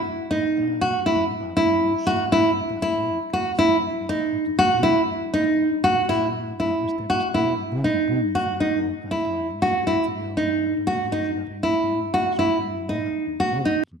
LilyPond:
\new Staff \with { instrumentName = "Nylon-string guitar" } { \time 5/8 \key e \major \tempo 4 = 119 r8 dis'4 fis'8 e'8 | r8 e'4 fis'8 e'8 | r8 e'4 fis'8 e'8 | r8 dis'4 fis'8 e'8 |
r8 dis'4 fis'8 e'8 | r8 e'4 fis'8 e'8 | r8 dis'4 fis'8 dis'8 | r8 e'4 fis'8 e'8 |
r8 dis'4 fis'8 dis'8 | r8 e'4 fis'8 e'8 | r8 dis'4 fis'8 dis'8 | }